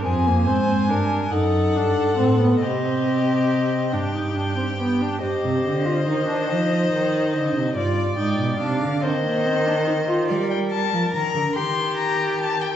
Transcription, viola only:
X:1
M:6/8
L:1/16
Q:3/8=47
K:Cm
V:1 name="Viola"
C B, C2 D2 ^D2 =D2 C =B, | C6 D E D C =B, D | G3 F E D E6 | F2 E2 D2 C B, C D E F |
z12 |]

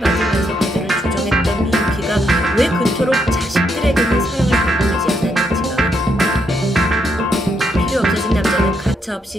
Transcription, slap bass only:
X:1
M:4/4
L:1/16
Q:1/4=107
K:Dm
V:1 name="Slap bass" clef=bass
D,,2 D,, z2 D, z D,, z F,, z D,, z D, z C,, | D,,2 D,, z2 D, z D,, z F,, z D,, z D, z C,, | D,,2 D,, z2 D, z D,, z F,, z C,, z2 C,2 | D,,2 D,, z2 D, z D,, z F,, z D,, z D, z C,, |]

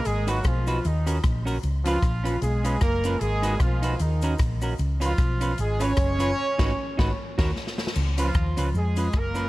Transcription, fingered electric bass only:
X:1
M:4/4
L:1/8
Q:"Swing" 1/4=152
K:Dbmix
V:1 name="Fingered electric bass" clef=bass
A,,,2 C,,2 E,,2 B,,,2 | D,,2 B,,,2 C,,2 G,,,2 | A,,,2 C,,2 E,,2 B,,,2 | D,,2 C,,2 A,,,2 G,,,2 |
z A,,, z A,,, z E,, z2 | D,,2 E,, D,, F,,2 G,,,2 |]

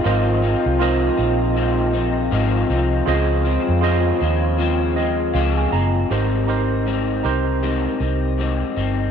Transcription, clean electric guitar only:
X:1
M:4/4
L:1/8
Q:"Swing 16ths" 1/4=79
K:Dblyd
V:1 name="Clean electric guitar" clef=bass
[A,,F,CE] [F,CE] [A,,F,CE] [F,CE] [A,,F,CE] [F,CE] [A,,F,CE] [F,CE] | [D,F,A,C] [F,A,C] [D,F,A,C] [F,A,C] [D,F,A,C] [F,A,C] [D,F,A,C] [F,A,C] | [K:Ab] [A,,G,CE] [G,CE] [A,,G,CE] [G,CE] [A,,G,CE] [G,CE] [A,,G,CE] [G,CE] |]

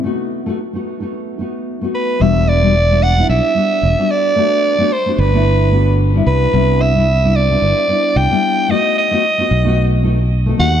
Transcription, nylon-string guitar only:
X:1
M:4/4
L:1/16
Q:"Swing 16ths" 1/4=111
K:Em
V:1 name="Nylon-string guitar"
[A,B,^DF]3 [A,B,DF] z [A,B,DF]2 [A,B,DF]3 [A,B,DF]3 [A,B,DF]3 | [G,B,DF]3 [G,B,DF] z [G,B,DF]2 [G,B,DE]3 [G,B,DF]3 [G,B,DF]3 | [A,B,DF]3 [A,B,DF] z [A,B,DF]2 [A,B,DE]3 [A,B,DF]3 [G,B,DE]3 | [G,B,DE]3 [G,B,DE] z [G,B,DE]2 [G,B,DE]3 [G,B,DE]3 [G,B,DE]3 |
[A,B,^DF]3 [A,B,DF] z [A,B,DF]2 [A,B,DF]3 [A,B,DF] z2 [A,B,DA] [A,B,DF] z |]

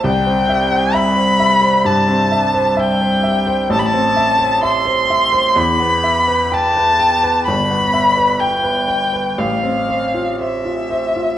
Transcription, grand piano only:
X:1
M:4/4
L:1/16
Q:1/4=64
K:Em
V:1 name="Grand piano"
C,, C e c e c e c G,, C e c e c e c | A,,, C e c e c e c E,, B, e B g B g B | G,,, B, e B g B g B A,,, C c =F c F c F |]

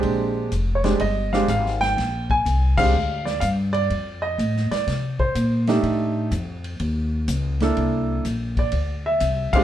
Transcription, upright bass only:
X:1
M:4/4
L:1/8
Q:"Swing" 1/4=124
K:Fmix
V:1 name="Upright bass" clef=bass
B,,,2 F,,,2 G,,,2 _A,,,2 | B,,,2 C,,2 D,,2 G,,2 | F,,2 A,, z C,2 B,,2 | A,,2 F,,2 E,,2 _D,,2 |
C,,2 B,,,2 D,,2 C,, z |]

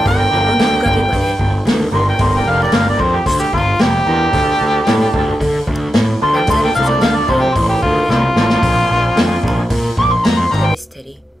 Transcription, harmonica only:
X:1
M:4/4
L:1/16
Q:1/4=112
K:Dm
V:1 name="Harmonica"
g12 z2 c' g | c' g f d f d c G c G F2 G4- | G8 z6 c' g | c' g f d f d c G c G F2 F4- |
F8 z2 d' c' b c' b g |]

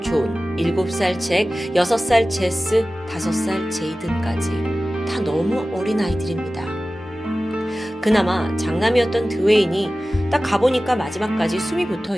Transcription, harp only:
X:1
M:7/8
L:1/8
Q:1/4=104
K:Fmix
V:1 name="Harp"
B, G C G2 C G- | G C A2 A, A2 | B, G C G2 C G- | G C A2 A, A2 |
B, G C G2 C G- | G C A2 A, A2 |]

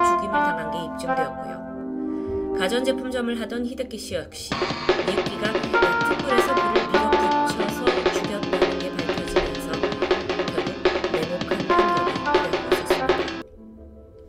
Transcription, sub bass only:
X:1
M:4/4
L:1/16
Q:1/4=161
K:Gdor
V:1 name="Sub bass" clef=bass
z16 | z16 | z16 | G,,,4- G,,, G,,,4- G,,, G,,,2 D,, z G,,,2- |
G,,,4- G,,, G,,,4- G,,, D,,4 G,,,2 | B,,,4- B,,, B,,,4- B,,, B,,,2 F,,, z B,,,2- | B,,,4- B,,, B,,,4- B,,, F,,,2 _D,, F,,, B,,,2 | D,,,4- D,,, D,,,4- D,,, D,,,2 A,,, z D,,,2- |
D,,,4- D,,, D,,,4- D,,, A,,,4 D,,,2 |]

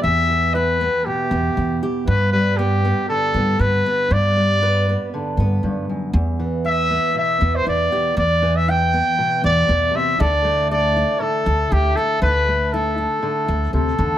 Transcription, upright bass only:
X:1
M:4/4
L:1/8
Q:1/4=118
K:Em
V:1 name="Upright bass" clef=bass
E,,4 z E,, E,, z | G,,4 z G,, G,, z | G,,4 z G,, F,, z | E,,4 z E,, E,, z |
E,,4 z E,, E,, z | D,,4 z D,, D,, z | D,,4 z D,, D,, E,, |]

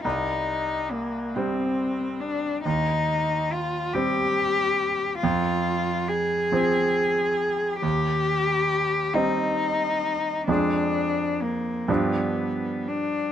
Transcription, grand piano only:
X:1
M:6/8
L:1/8
Q:3/8=46
K:Cm
V:1 name="Grand piano" clef=bass
C,,3 [G,C]3 | E,,3 [G,C]3 | F,,3 [F,C]3 | E,,3 [G,CE]3 |
[F,,F,A,D]3 [G,,F,G,D]3 |]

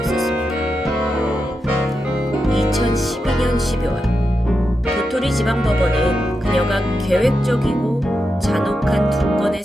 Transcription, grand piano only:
X:1
M:4/4
L:1/8
Q:"Swing" 1/4=151
K:Ebm
V:1 name="Grand piano"
[B,DFG] z4 [=C=E=A=B]3 | z3 [A,=CEF]3 z2 | z6 [G,A,=DF] z | z6 [G,B,DF]2 |
z6 [F,B,CE] z | [K:F#] z6 [F,G,A,CD] z |]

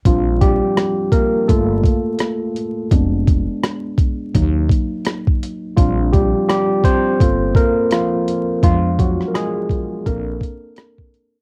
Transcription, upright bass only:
X:1
M:4/4
L:1/16
Q:"Swing 16ths" 1/4=84
K:Bb
V:1 name="Upright bass" clef=bass
B,,,3 z4 z G,,,2 z6 | F,,,3 z4 z E,,2 z6 | B,,,3 z4 z G,,,2 z6 | F,,3 z4 z B,,,2 z6 |]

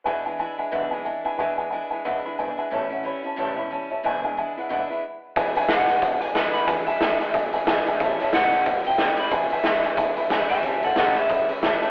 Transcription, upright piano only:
X:1
M:4/4
L:1/8
Q:"Swing" 1/4=182
K:Emix
V:1 name="Upright piano"
[Beg] [Beg] [Beg] [Beg] [Bef] [Beg] [Beg] [Beg] | [Beg] [Beg] [Beg] [Beg] [Bef] [Beb] [Beg] [Beg] | [cea] [cef] [ceb] [cea] [cea] [ceb] [cea] [cea] | [Beg] [Beg] [Beg] [Bef] [Bef] [Beb] z2 |
[Beg] [Beg] [Beg] [Beg] [Beg] [Beg] [Beg] [Bef] | [Beg] [Beg] [Beg] [Beg] [Beg] [Beg] [Beg] [Beg] | [cea] [cea] a [cea] [ce=g] [cea] [cea] [ceg] | [Beg] [Beg] [Beg] [Beg] [Beg] [Beb] [Beg] [Beb] |
[cea] [cea] [cea] [ceb] [ceb] [ceb] [cea] [cea] |]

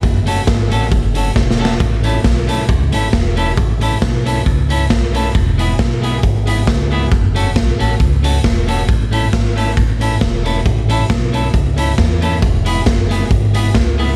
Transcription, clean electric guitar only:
X:1
M:4/4
L:1/8
Q:"Swing" 1/4=136
K:A
V:1 name="Clean electric guitar"
z [A,CFA] z [A,CFA] z [A,CFA] z [A,CFA] | z [A,CEA] z [A,CEA] z [A,CEA] z [A,CEA] | z [A,CEA] z [A,CEA] z [A,CEA] z [A,CEA] | z [G,B,EG] z [G,B,EG] z [G,B,EG] z [G,B,EG] |
z [A,CFA] z [A,CFA] z [A,CFA] z [A,CFA] | z [A,CEA] z [A,CEA] z [A,CEA] z [A,CEA] | z [A,CEA] z [A,CEA] z [A,CEA] z [A,CEA] | z [G,B,EG] z [G,B,EG] z [G,B,EG] z [G,B,EG] |]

